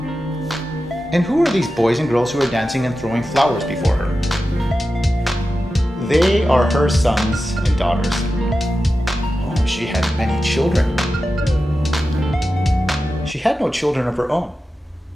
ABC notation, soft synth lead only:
X:1
M:4/4
L:1/16
Q:"Swing 16ths" 1/4=126
K:Gm
V:1 name="Soft synth lead"
z6 z f2 z4 b b z | z4 z g g z6 z d2 | z6 z f2 f2 z4 z | z6 z d3 z6 |
z6 z f2 z4 b b z | z4 z g g z6 z d2 | z6 z ^f2 f2 z4 z |]